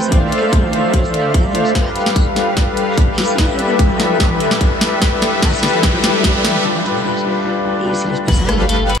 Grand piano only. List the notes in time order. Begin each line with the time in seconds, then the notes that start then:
Already playing: A3 C4 G4 B4 C5 B5
0.10 D4 F4
0.14 C5
0.71 D4 F4
0.75 C5
1.54 D4 F4 C5
1.73 G3 D4 F4
1.77 B4
2.34 G3 D4 F4
2.38 B4
2.55 G3 D4 F4
2.59 B4
3.16 G3 D4 E4 B4
3.36 G3 D4 E4 B4
3.98 G3 D4 E4
4.02 B4
4.18 G3 D4 E4 B4
4.79 G3 D4 E4 B4
5.00 G3 D4 E4
5.04 B4
5.40 G3 D4 E4
5.44 B4
5.81 G3 D4 E4
5.85 B4
6.22 G3 D4 E4
6.26 B4
6.63 G3 D4 F4 B4
6.83 G3 D4 F4
6.87 B4
7.04 G3 D4 F4
7.08 B4
7.24 G3 D4 F4 B4
7.45 G3 D4 F4 B4
7.65 G3 D4 F4
7.69 B4
7.85 G3 D4 F4
7.89 B4
8.06 G3 D4 F4
8.10 B4